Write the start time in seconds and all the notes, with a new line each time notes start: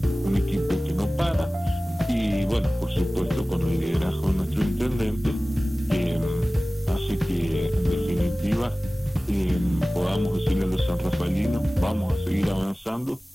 0.03 A#1 C4 D4 F4 A4, kick, ride, shaker
0.24 G4, shaker
0.35 kick, ride, shaker
0.56 A4, ride, high conga, shaker
0.69 D2 A#4, snare, hi-hat pedal, ride, shaker
0.89 shaker
1.01 C5, ride, low conga, shaker
1.22 kick, snare, shaker
1.33 F2 D5, kick, ride, low conga, shaker
1.54 F5, shaker
1.66 kick, ride, shaker
1.86 snare, high conga, shaker
1.98 A1 E5, snare, hi-hat pedal, ride, shaker
2.19 shaker
2.30 D5, ride, low conga, shaker
2.51 kick, shaker
2.64 A#1 C5, kick, ride, shaker
2.85 shaker
2.96 A#3 F4 A4 A#4, kick, ride, shaker
3.18 ride, high conga, shaker
3.26 D5, hi-hat pedal, ride, shaker
3.30 C2 C5, snare
3.50 A#4, shaker
3.62 ride, low conga, shaker
3.83 G4, muted picked electric bass stroke, snare, shaker
3.94 D2, kick, ride, low conga, shaker
4.15 shaker
4.27 kick, ride, shaker
4.47 snare, high conga, shaker
4.59 G1 A3 B3 F4, snare, hi-hat pedal, ride, shaker
4.80 shaker
4.91 ride, low conga, shaker
5.12 shaker
5.24 C2 A3 A#3 D4 E4, kick, ride, shaker
5.45 shaker
5.56 kick, ride, high conga, shaker
5.78 ride, shaker
5.90 A#1 D5, snare, hi-hat pedal, ride, shaker
6.10 shaker
6.22 A4, ride, low conga, shaker
6.42 kick, snare, ride, shaker
6.54 G1 A#4, kick, ride, high conga, low conga, shaker
6.76 shaker
6.88 G4, kick, ride, shaker
7.08 snare, ride, high conga, shaker
7.20 G1, snare, hi-hat pedal, ride, shaker
7.42 snare, high conga, shaker
7.51 A4, ride, low conga, shaker
7.72 kick, ride, shaker
7.85 F1 G3 A3 D4 A4, kick, ride, shaker
8.07 shaker
8.17 C5, kick, ride, shaker
8.39 ride, high conga, shaker
8.51 G1, snare, hi-hat pedal, ride, shaker
8.71 shaker
8.83 ride, low conga, shaker
9.04 snare, shaker
9.15 C2, kick, ride, low conga, shaker
9.36 shaker
9.48 G3 A3 D4, kick, ride, shaker
9.69 snare, high conga, shaker
9.81 A1 D5, snare, hi-hat pedal, ride, shaker
10.02 shaker
10.13 A4, ride, low conga, shaker
10.35 shaker
10.46 A#1 A#4, kick, ride, shaker
10.68 shaker
10.78 C5, kick, ride, shaker
11.00 ride, high conga, shaker
11.12 D2, snare, hi-hat pedal, ride, shaker
11.32 shaker
11.44 A3 C4 D4 D5, ride, low conga, shaker
11.65 muted picked electric bass stroke, kick, snare, shaker
11.77 F2 C5, kick, ride, low conga, shaker
11.97 shaker
12.09 A#4, kick, ride, shaker
12.30 snare, high conga, shaker
12.42 A1, snare, hi-hat pedal, ride, shaker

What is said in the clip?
un equipo que no para, y bueno, por supuesto, con el liderazgo de nuestro intendente, que mm, hace que, en definitiva, em, podamos decirle a los sanrafaelinos, vamos a seguir avanzando